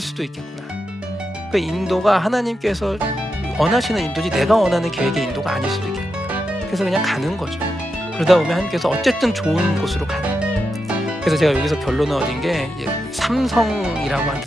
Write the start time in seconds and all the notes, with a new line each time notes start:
0.02 D3
0.35 D3 A3 D4 F#4
0.69 G2 F#5
0.88 A4
1.02 F#2 D5
1.20 F#5
1.34 E2 G5
1.53 F#5
1.68 E3 G3 B3 E4 E5
1.86 B3 E4 C#5
2.01 B2
2.34 C#3
2.66 D2 D3
3.00 B1 D3 A3 D4 F#4 D5 A5
3.17 E5 G5
3.32 C#2 G2 D5 F#5
3.43 E5 G5
3.55 D5 F#5
3.65 D2 F#2 A3 D4 F#4 A4 D5 E5 A5
3.83 D5 F#5
3.98 E2 E5 G5
4.16 C#5 E5
4.30 E3 G3 B3 E4 G4 B4 C#5 G5
4.48 B3 E4 B4 D5
4.64 B1 B2 B4 E5
4.83 E4 G4
4.97 E3 G3 B3 E4 G4 B4 G5
5.14 B3 E4 C#5 E5
5.29 G2 B4 D5
5.48 A4 C#5
5.62 D3 G3 B3 D4 G4 B4 D5 G5
5.80 B3 F#4 G4 A4
5.95 D2 F#2 G4 B4
6.13 A4 C#5
6.29 G2 G3 B3 D4 G4 B4 D5 G5
6.47 B4 D#5
6.61 A2 A4 C#5
6.80 G4 B4
6.94 E3 A3 C#4 E4 A4 C#5 A5
7.12 C#4 E4 G4
7.27 E2 E4 A4
7.44 C#4 E4
7.60 E3 A3 C#4 E4 C#5 A5
7.77 C#4 E4 E5 G#5
7.93 A2 E5 A5
8.11 E5 G5
8.25 E3 A3 C#4 E4 C#5 F#5 A5
8.44 C#4 E4 C#5 F5
8.58 E2 B2 C#5 E5
8.78 F#4 A4
8.91 A2 A3 C#4 E4 A4 C#5 A5
9.11 C#5 E5
9.25 G2 B4 D5
9.43 G4 B4
9.57 D3 G3 B3 D4 G4 C#5 D5 G5
9.75 B3 F#4 G4 A#4
9.90 D2 F#2 G4 B4
10.08 A4 C#5
10.23 G2 G3 B3 D4 G4 B4 D5 G5
10.40 B4 D#5
10.56 A2 A4 C#5
10.74 C#4 E4
10.88 E3 G3 A3 C#4 E4 G4 C#5 G5
11.06 C#4 E4 G4 B4
11.21 F#2 B2 A4 C#5
11.39 F#4 A4
11.54 E2 C#3 G3 A3 C#4 E4 G4 B4 C#5 G5
11.73 E4 G4
11.87 D2 D3 D4 F#4
12.05 E4 G4
12.19 D3 A3 D4 F#4 A4 D5 A5
12.38 D4 F#4 A#4
12.53 A1 A2 F#4 A4
12.85 D3 A3 D4 F#4 D5 A5
13.03 D4 F#4
13.18 D2 D3 A3
13.37 D4
13.51 D3 A3 D4 F#4 D5 A5
13.69 D4 F#4 E5 G5
13.84 A1 A2 A3 D5 F#5
13.96 E5 G5
14.03 D4 F#5
14.07 D5
14.15 D3 A3 D4 F#4 A4 D5 E5 A5
14.35 D4 F#4 D5 F#5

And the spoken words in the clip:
수도 있겠구나. 그 인도가 하나님께서 원하시는 인도지 내가 원하는 계획의 인도가 아닐 수도 있겠구나. 그래서 그냥 가는 거죠. 그러다 보면 하나님께서 어쨌든 좋은 곳으로 가는 거예요. 그래서 제가 여기서 결론을 얻은 게 삼성이라고 하는데